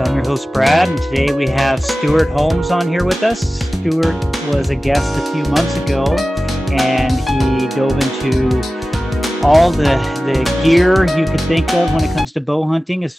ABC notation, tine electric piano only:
X:1
M:4/4
L:1/8
Q:"Swing 16ths" 1/4=98
K:D#m
V:1 name="Tine electric piano"
[DEGB]8 | [CEGA]4- [CEGA] [CEGA]3 | [CDFA]8 | [B,DFA]4- [B,DFA] [B,DFA]3 |
[CDFA]8 |]